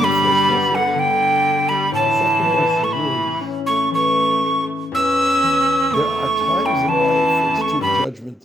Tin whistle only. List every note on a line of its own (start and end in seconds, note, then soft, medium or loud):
0.04 0.76 B5 loud
0.75 1.01 F#5 medium
0.99 1.70 G5 medium
1.69 1.93 B5 medium
1.94 2.85 A5 medium
2.84 2.94 C#6 medium
2.93 3.39 B5 medium
3.66 3.90 C#6 medium
3.94 4.65 C#6 medium
4.95 5.95 E6 loud
5.94 6.67 C#6 medium
6.66 6.90 G5 medium
6.89 7.63 A5 medium
7.61 7.81 C#6 medium
7.82 8.04 B5 medium